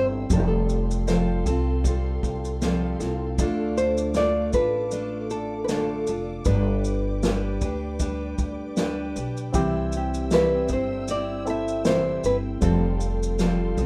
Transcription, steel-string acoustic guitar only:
0.00 0.29 G3 soft
0.00 0.30 C4 soft
0.00 0.31 E4 soft
0.00 0.30 C5 medium
0.30 1.07 F3 medium
0.30 1.06 G3 medium
0.30 1.07 C4 medium
0.30 1.08 F4 medium
0.30 1.08 A4 medium
1.07 1.46 F3 medium
1.07 1.46 G3 medium
1.07 1.46 C4 medium
1.07 1.47 F4 medium
1.07 1.45 A4 loud
1.46 1.84 C4 medium
1.46 1.85 F4 medium
1.46 1.85 A4 medium
1.84 2.61 G3 medium
1.84 2.62 C4 medium
1.84 2.63 F4 medium
1.84 2.64 A4 medium
2.62 3.00 F3 medium
2.62 3.00 G3 medium
2.62 3.01 C4 medium
2.62 3.00 F4 loud
2.62 2.98 A4 loud
3.00 3.39 C4 soft
3.00 3.39 F4 medium
3.00 3.38 A4 medium
3.38 4.15 D3 medium
3.38 4.15 A3 loud
3.38 4.16 D4 loud
3.38 4.16 F4 loud
3.38 4.16 A4 medium
4.15 4.54 D3 medium
4.15 4.54 A3 medium
4.15 4.54 D4 medium
4.15 4.55 F4 medium
4.15 4.52 A4 medium
4.54 4.92 D4 soft
4.54 4.93 F4 medium
4.54 4.92 A4 medium
4.92 5.69 A3 medium
4.92 5.70 D4 medium
4.92 5.69 F4 medium
4.92 5.70 A4 medium
5.69 6.08 D3 medium
5.69 6.08 A3 medium
5.69 6.08 D4 medium
5.69 6.08 F4 medium
5.69 6.07 A4 medium
6.08 6.46 D4 soft
6.08 6.47 F4 soft
6.08 6.46 A4 medium
6.46 7.24 G3 medium
6.46 7.24 D4 medium
6.46 7.25 G4 medium
6.46 7.24 B4 medium
7.24 7.62 G3 medium
7.24 7.63 D4 medium
7.24 7.62 G4 medium
7.24 7.61 B4 medium
7.62 7.99 D4 soft
7.62 8.01 G4 medium
7.62 8.00 B4 medium
7.99 8.77 G3 medium
7.99 8.77 D4 medium
7.99 8.78 G4 medium
7.99 8.78 B4 medium
8.77 9.16 G3 medium
8.77 9.16 D4 medium
8.77 9.16 G4 loud
8.77 9.15 B4 loud
9.16 9.55 D4 soft
9.16 9.55 G4 medium
9.16 9.54 B4 medium
9.54 10.30 C3 medium
9.54 10.30 E3 medium
9.54 10.31 G3 medium
9.54 10.32 C4 medium
9.54 10.32 E4 medium
9.54 10.69 C5 medium
10.31 10.70 C3 medium
10.31 10.70 E3 medium
10.31 10.70 G3 medium
10.31 10.70 C4 medium
10.31 10.70 E4 medium
10.70 11.07 G3 medium
10.70 11.08 C4 soft
10.70 11.09 E4 medium
10.70 11.08 C5 medium
11.08 11.85 G3 medium
11.08 11.86 C4 medium
11.08 11.85 E4 medium
11.08 11.86 C5 medium
11.85 12.23 C3 medium
11.85 12.24 E3 medium
11.85 12.24 G3 medium
11.85 12.24 C4 medium
11.85 12.24 E4 medium
11.85 12.24 C5 medium
12.25 12.61 G3 soft
12.25 12.61 C4 soft
12.25 12.63 E4 medium
12.62 13.39 F3 medium
12.62 13.39 G3 medium
12.62 13.38 C4 medium
12.62 13.40 F4 medium
12.62 13.40 A4 medium
13.39 13.77 F3 medium
13.39 13.78 G3 medium
13.39 13.78 C4 medium
13.39 13.78 F4 medium
13.39 13.77 A4 medium
13.78 13.86 C4 medium
13.78 13.86 F4 medium
13.78 13.86 A4 medium

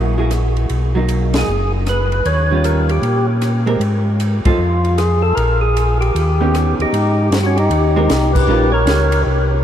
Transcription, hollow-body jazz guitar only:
0.00 0.15 F#3 medium
0.00 0.15 A#3 medium
0.00 0.15 E4 medium
0.00 0.15 G#4 medium
0.18 0.30 F#3 medium
0.18 0.30 A#3 medium
0.18 0.30 E4 medium
0.18 0.30 G#4 medium
0.95 1.45 F#3 medium
0.95 1.46 A#3 medium
0.95 1.46 D#4 medium
2.51 3.01 D#3 soft
2.51 3.01 G3 medium
2.51 3.01 C#4 medium
2.51 3.02 F4 medium
3.66 3.79 G#3 medium
3.66 3.80 C4 medium
3.66 3.80 G4 medium
3.66 3.80 A#4 medium
4.45 4.58 F3 soft
4.45 4.58 C4 medium
4.45 4.59 D#4 medium
4.45 4.59 A4 medium
6.41 6.91 D#3 medium
6.41 6.91 B3 medium
6.41 6.91 C#4 medium
6.41 6.91 G4 medium
7.96 8.09 G#3 medium
7.96 8.09 C4 medium
7.96 8.09 G4 medium
7.96 8.09 A#4 medium
8.48 8.71 G3 medium
8.48 8.71 C#4 medium
8.48 8.72 F4 medium
8.48 8.72 A#4 medium

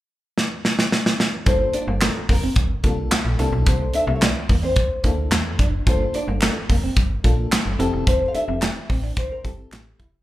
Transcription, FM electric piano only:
1.46 2.19 A#3 medium
1.46 2.19 D4 medium
1.46 2.19 F4 medium
1.46 2.19 A4 medium
2.84 3.38 A#3 medium
2.84 3.38 D4 medium
2.84 3.39 F4 medium
2.84 3.38 A4 medium
3.39 4.27 A#3 medium
3.39 4.27 D4 medium
3.39 4.27 E4 medium
3.39 4.27 A4 loud
5.04 5.59 A#3 medium
5.04 5.59 D4 medium
5.04 5.59 E4 medium
5.04 5.59 A4 medium
5.86 6.59 A#3 medium
5.86 6.59 D4 medium
5.86 6.60 F4 medium
5.86 6.60 A4 medium
7.24 7.79 A#3 medium
7.24 7.79 D4 medium
7.24 7.79 F4 medium
7.24 7.79 A4 medium
7.79 8.67 C4 medium
7.79 8.68 E4 medium
7.79 8.68 G4 medium
7.79 8.68 A4 loud
9.44 9.99 C4 medium
9.44 9.99 E4 medium
9.44 9.99 G4 medium
9.44 9.99 A4 medium

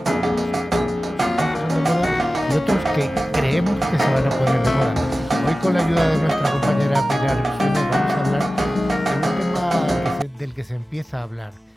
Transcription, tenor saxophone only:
1.20 1.40 F4 medium
1.38 1.56 F#4 loud
1.55 1.72 A#3 medium
1.71 1.87 C#4 medium
1.86 2.05 F4 medium
2.03 2.22 F#4 medium
2.20 2.38 F4 medium
2.36 2.53 D#4 loud
2.52 2.71 C#4 medium
2.69 2.86 C4 medium
2.87 2.96 D#4 medium
4.01 4.19 D#4 medium
4.17 4.34 C#4 medium
4.32 4.49 C4 medium
4.48 4.65 A#3 medium
4.66 4.86 A3 medium
8.59 8.89 G#4 medium
8.91 9.25 A#4 medium
9.24 9.59 G#4 loud
9.57 10.21 F4 medium

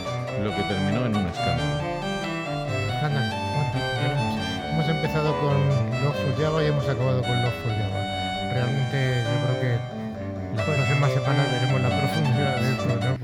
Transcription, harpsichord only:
0.06 0.26 B2 medium
0.06 1.33 D4 medium
0.06 1.33 G4 soft
0.29 0.48 C3 medium
0.51 0.70 E3 medium
0.72 0.91 D3 medium
0.94 1.13 C3 medium
1.15 1.34 A2 medium
1.37 1.56 B2 medium
1.37 2.63 D4 soft
1.37 2.63 G4 medium
1.58 1.77 D3 medium
1.80 1.99 F3 medium
2.02 2.21 G3 medium
2.22 2.42 E3 medium
2.45 2.65 D3 medium
2.68 2.87 C3 medium
2.68 3.94 C4 medium
2.68 3.94 C5 medium
2.89 3.08 B2 medium
3.10 3.30 A2 medium
3.31 3.51 G2 medium
3.54 3.73 B2 medium
3.75 3.95 C3 medium
3.97 4.17 D3 medium
3.97 5.23 C4 medium
3.97 5.24 A4 medium
4.19 4.38 A2 medium
4.40 4.60 F#2 medium
4.62 4.81 D2 medium
4.83 5.03 C2 medium
5.04 5.24 D2 medium
5.26 5.46 E2 medium
5.26 5.67 B3 medium
5.26 6.55 G4 medium
5.48 5.68 G2 medium
5.70 5.90 A2 medium
5.93 6.13 B2 medium
6.14 6.34 G2 medium
6.36 6.56 E2 medium
6.58 6.77 D2 medium
6.58 7.87 D4 soft
6.58 7.87 A4 soft
6.80 7.00 E2 medium
7.02 7.22 G2 medium
7.25 7.44 F#2 medium
7.47 7.67 E2 medium
7.69 7.89 F#2 medium
7.91 8.11 G2 medium
8.14 8.34 F#2 medium
8.35 8.55 G2 medium
8.57 8.78 A2 medium
8.80 9.00 B2 medium
9.01 9.22 C3 medium
9.25 9.45 D3 medium
9.25 10.21 D4 soft
9.25 10.21 B4 medium
9.47 9.67 C3 medium
9.70 9.90 B2 medium
9.91 10.12 A2 medium
10.15 10.34 G2 medium
10.36 10.56 F#2 medium
10.56 10.79 G2 medium
10.56 11.86 D4 medium
10.56 11.86 B4 medium
10.81 11.01 B2 medium
11.02 11.22 C3 medium
11.25 11.45 D3 medium
11.47 11.67 B2 medium
11.69 11.89 G2 medium
11.86 12.31 A3 medium
11.86 13.17 D4 medium
11.86 13.17 A4 medium
11.91 12.11 F#2 medium
12.13 12.33 A2 medium
12.35 12.55 G2 medium
12.58 12.77 A2 medium
12.79 12.99 G2 medium
13.02 13.17 F#2 medium

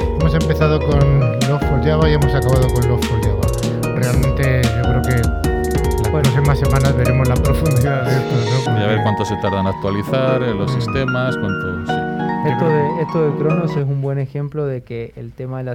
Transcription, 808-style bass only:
0.01 0.20 D#2 loud
0.21 0.89 D#2 loud
0.92 1.13 D#2 loud
1.12 1.31 D#3 loud
1.62 2.00 D#2 loud
2.02 2.21 D#2 loud
2.22 2.52 D#2 loud
2.53 3.20 D#2 loud
3.23 3.42 D#2 loud
3.43 3.95 A#2 loud
3.94 4.05 F#3 loud
4.03 4.13 A#2 loud
4.14 4.81 D#2 loud
4.84 5.22 D#2 loud
5.24 5.43 D#2 loud
5.44 5.66 D#2 loud
5.64 5.74 C#2 loud
5.75 5.84 D#3 loud
5.84 6.26 D#2 loud
6.25 6.37 D#3 medium
6.35 6.44 D#2 loud
6.45 6.64 D#2 loud
6.65 7.33 D#2 loud
7.36 7.45 D#2 loud
7.45 7.67 D#2 loud
7.66 7.78 A#2 loud
7.76 7.85 D#2 loud

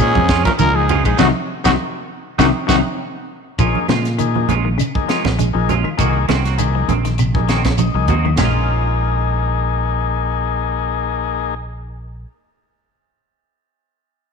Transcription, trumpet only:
0.00 0.42 G#4 loud
0.45 0.51 A#4 medium
0.59 0.77 A#4 loud
0.76 1.05 G#4 loud
1.06 1.18 G#4 medium
1.19 1.27 F#4 loud
1.65 1.72 F#4 loud
2.39 2.47 F#4 loud
2.68 2.76 F#4 loud

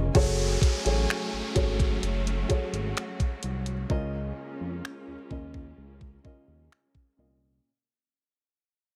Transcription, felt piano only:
0.00 0.17 C#3 medium
0.00 0.17 C#4 medium
0.00 0.17 F4 medium
0.00 0.17 A#4 medium
0.00 0.16 C#5 medium
0.00 0.17 D#5 medium
0.14 0.76 F#3 loud
0.14 0.77 F#4 loud
0.14 0.77 G#4 loud
0.14 0.77 A4 loud
0.14 0.77 C#5 loud
0.84 1.46 F#3 medium
0.84 1.47 F#4 medium
0.84 1.47 G#4 medium
0.84 1.47 A4 medium
0.84 1.48 C#5 medium
1.54 2.37 F#3 medium
1.54 2.37 F#4 medium
1.54 2.38 G#4 medium
1.54 2.38 A4 medium
1.54 2.38 C#5 medium
2.48 3.72 F#3 medium
2.48 3.72 F#4 medium
2.48 3.73 G#4 medium
2.48 3.73 A4 medium
2.48 3.73 C#5 medium
3.89 5.13 C#3 loud
3.89 5.13 C#4 loud
3.89 5.13 F4 loud
3.89 5.14 A#4 loud
3.89 5.14 D#5 loud
5.29 6.12 C#3 medium
5.29 6.13 C#4 medium
5.29 6.13 F4 medium
5.29 6.13 A#4 medium
5.29 6.13 D#5 medium
6.23 7.06 C#3 medium
6.23 7.06 C#4 medium
6.23 7.07 F4 medium
6.23 7.07 A#4 medium
6.23 7.07 D#5 medium
7.17 7.59 A#2 medium
7.17 7.59 C#4 medium
7.17 7.59 F4 medium
7.17 7.59 A#4 medium
7.17 7.60 D#5 medium

